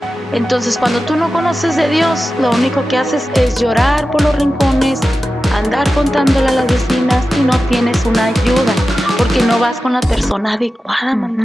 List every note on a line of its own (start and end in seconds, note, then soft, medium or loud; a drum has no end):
0.00 3.32 G#2 medium
0.00 3.32 F#3 medium
0.00 3.36 B3 medium
0.00 3.32 B3 medium
0.00 1.18 C#4 medium
0.00 4.51 G#4 medium
0.00 0.08 F#5 medium
0.13 0.19 G#4 medium
0.23 0.29 G#4 medium
0.34 0.40 G#4 medium
0.34 9.61 F#5 medium
0.44 0.50 F#5 medium
0.55 0.61 G#4 medium
0.65 0.71 G#4 medium
0.76 0.81 F#5 medium
0.86 0.92 G#4 medium
0.86 snare loud
0.97 1.02 G#4 medium
1.06 1.13 D#5 medium
1.17 1.23 G#4 medium
1.27 1.33 G#4 medium
1.38 1.44 F#5 medium
1.48 1.54 G#4 medium
1.59 1.65 G#4 medium
1.69 1.75 F#5 medium
1.80 1.85 G#4 medium
1.90 1.96 G#4 medium
2.01 2.06 G#4 medium
2.01 snare soft
2.11 2.17 F#5 medium
2.22 2.27 G#4 medium
2.31 2.38 G#4 medium
2.42 2.48 D#5 medium
2.52 snare loud
2.52 swell medium
2.63 2.69 G#4 medium
2.73 2.79 C#5 medium
2.84 2.90 G#4 medium
2.94 3.00 G#4 medium
3.05 3.11 B4 medium
3.15 3.21 G#4 medium
3.26 3.31 G#4 medium
3.36 6.66 D#2 medium
3.36 6.66 A#2 medium
3.36 9.57 F#3 loud
3.36 6.69 D#4 medium
3.36 3.42 D#5 medium
3.36 kick medium
3.36 snare soft
3.36 closed hi-hat medium
3.36 riser medium
3.47 3.52 D#4 medium
3.47 closed hi-hat soft
3.56 3.63 D#4 medium
3.56 cross-stick soft
3.56 closed hi-hat medium
3.67 3.73 D#4 medium
3.75 7.81 A#4 medium
3.75 3.83 D#5 medium
3.75 kick loud
3.75 snare soft
3.75 closed hi-hat medium
3.88 3.94 D#4 medium
3.98 4.04 D#4 medium
3.98 closed hi-hat soft
4.09 4.15 D#5 medium
4.19 4.25 D#4 medium
4.19 kick medium
4.19 snare medium
4.19 closed hi-hat medium
4.30 4.35 D#4 medium
4.40 4.46 C#5 medium
4.40 closed hi-hat medium
4.51 4.56 D#4 medium
4.61 4.67 D#4 medium
4.61 kick loud
4.61 cross-stick soft
4.61 snare medium
4.61 closed hi-hat medium
4.72 4.77 D#5 medium
4.72 closed hi-hat soft
4.81 4.88 D#4 medium
4.81 cross-stick medium
4.81 open hi-hat medium
4.92 4.98 D#4 medium
5.02 5.08 A#4 medium
5.02 kick loud
5.02 snare medium
5.02 closed hi-hat medium
5.13 5.19 D#4 medium
5.13 closed hi-hat soft
5.23 5.29 D#4 medium
5.23 cross-stick soft
5.23 closed hi-hat medium
5.34 5.40 D#4 medium
5.44 5.50 A#4 medium
5.44 kick loud
5.44 snare medium
5.44 closed hi-hat medium
5.55 5.60 D#4 medium
5.65 5.71 D#4 medium
5.65 closed hi-hat medium
5.76 5.81 A#4 medium
5.86 5.92 D#4 medium
5.86 kick loud
5.86 snare medium
5.86 closed hi-hat medium
5.97 6.02 D#4 medium
6.06 6.13 G#4 medium
6.06 closed hi-hat medium
6.17 6.23 D#4 medium
6.17 cross-stick medium
6.27 6.33 D#4 medium
6.27 kick loud
6.27 snare medium
6.27 closed hi-hat medium
6.38 6.44 A#4 medium
6.38 closed hi-hat soft
6.48 6.54 D#4 medium
6.48 cross-stick medium
6.48 open hi-hat medium
6.59 6.65 D#4 medium
6.59 cross-stick medium
6.69 9.58 G#2 medium
6.69 9.58 E3 medium
6.69 9.61 E4 medium
6.69 6.75 B4 loud
6.69 kick loud
6.69 snare medium
6.69 closed hi-hat medium
6.80 6.85 E4 medium
6.80 closed hi-hat soft
6.90 6.96 E4 medium
6.90 snare medium
6.90 closed hi-hat medium
7.01 7.06 E4 medium
7.07 9.61 G#4 medium
7.07 7.17 B4 medium
7.07 kick medium
7.07 snare medium
7.07 closed hi-hat medium
7.22 7.27 E4 medium
7.31 7.38 E4 medium
7.31 snare medium
7.31 closed hi-hat medium
7.42 7.48 B4 medium
7.52 7.58 E4 medium
7.52 kick loud
7.52 snare medium
7.52 closed hi-hat medium
7.63 7.69 E4 medium
7.73 7.79 B4 medium
7.73 snare medium
7.73 closed hi-hat medium
7.84 7.90 E4 medium
7.94 8.00 E4 medium
7.94 kick loud
7.94 snare medium
7.94 closed hi-hat medium
8.05 8.10 B4 loud
8.05 closed hi-hat soft
8.15 8.21 E4 medium
8.15 snare medium
8.15 open hi-hat medium
8.26 8.31 E4 medium
8.36 8.42 B4 medium
8.36 kick loud
8.36 snare medium
8.36 closed hi-hat medium
8.46 8.52 E4 medium
8.46 snare medium
8.46 closed hi-hat soft
8.56 8.63 E4 medium
8.56 snare medium
8.56 closed hi-hat soft
8.67 8.73 E4 medium
8.67 snare medium
8.77 8.83 B4 medium
8.77 kick medium
8.77 snare medium
8.77 closed hi-hat medium
8.88 8.94 E4 medium
8.88 snare medium
8.98 9.04 E4 medium
8.98 snare loud
8.98 closed hi-hat medium
9.09 9.15 G#4 medium
9.09 snare medium
9.19 9.25 E4 medium
9.19 kick loud
9.19 snare loud
9.19 closed hi-hat medium
9.30 9.35 E4 medium
9.30 snare medium
9.40 9.46 F#4 medium
9.40 snare loud
9.40 closed hi-hat medium
9.51 9.56 E4 medium
9.51 snare loud
10.02 10.22 D#1 loud
10.02 10.31 D#3 medium
10.02 10.31 C#4 medium
10.02 10.31 F#4 loud
10.02 kick loud
10.02 closed hi-hat medium
10.02 crash loud
10.02 sub drop medium
10.13 closed hi-hat soft
10.23 10.31 F#1 loud
10.23 cross-stick medium
10.23 closed hi-hat medium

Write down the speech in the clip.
Entonces, cuando tú no conoces de Dios, lo único que haces es llorar por los rincones, andar contándole a las vecinas y no tienes una ayuda porque no vas con la persona adecuada, mamá.